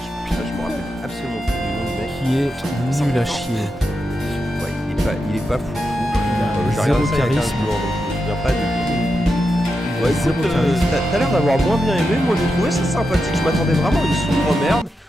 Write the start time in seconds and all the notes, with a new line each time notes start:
Already playing: A#1 A#2 A#3 D4 F4 A#4 D5 A5
0.31 A#3 D5 G5, kick, snare, closed hi-hat
0.70 F3, closed hi-hat
1.09 A#3 A#4 F5, closed hi-hat
1.48 F1 F3 C4 F4 C5, kick, closed hi-hat
1.87 C4, closed hi-hat
2.25 F4 D5 G5, closed hi-hat
2.63 C4 F5, snare, closed hi-hat
3.03 F3 C5, closed hi-hat
3.42 C4, closed hi-hat
3.81 G1 G2 G3 D4 A#4 G5, kick, closed hi-hat
4.19 A#3 D5, closed hi-hat
4.59 D4, closed hi-hat
4.97 A#3 D5, kick, snare, closed hi-hat
5.36 F3, closed hi-hat
5.75 A#3 A#4 G#5, closed hi-hat
6.12 G#1 G#2 D#3 G#3 D#4 G#4 A#4 C5, kick, snare, ride
6.17 G#3
6.53 G#2 D#3 C4, ride
6.92 G#1 G#2 D#3 D#4 D5 C6, kick, snare, ride
7.31 F1 G#2 D#3 G#3 A#4 A#5, ride
7.70 G#1 D#4 C5, snare, ride
8.09 G#1 G#2 D#3 A#4 F5, ride
8.48 A#1 A#2 F3 A#3 D4 F4 A#4, kick, snare, ride
8.87 A#1 A#2 F3 A#3 D5, ride
9.26 A#1 A#2 F3 D4 A5, kick, snare, ride
9.64 A#2 F3 A#3 A#4 D5 G5, ride
10.04 G1 D4, snare, ride
10.42 D#2 A#2 F3 A#4 F5, ride
10.80 F1 F2 C3 F3 C4 C5, kick, snare, crash
11.20 F2 C3 C4, snare, ride
11.58 F1 F2 C3 F4 D5, kick, snare, ride
11.63 A5
11.98 D#2 F2 C3 F3 A4 G5, snare, ride
12.36 F1 F4 C5, snare, ride
12.75 C2 F2 C3 A4 G5, snare, ride
13.13 G1 G2 D3 G3 D4 A#4, kick, snare
13.34 snare
13.52 G1 G2 D3 A#3 D5, snare
13.73 snare
13.92 G1 G2 D3 D4 A#5, kick, snare
14.11 snare
14.30 G2 D3 G3 A#4 D5 A#5, snare
14.50 snare
14.69 F1 D4, snare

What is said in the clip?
Je- putain, je me rappelle absolument plus du nom du mec. Qui est nul à chier. Ouais, il est pas, il est pas foufou. Il a Euh, J'ai zéro regardé ça il y a 15 charisme. jours, donc je me souviens pas de tout non plus. Il a Ouais, écoute, zéro euh, charisme. t'as t'as l'air d'avoir moins bien aimé. Moi, j'ai trouvé ça sympathique. Je m'attendais vraiment à une sombre merde.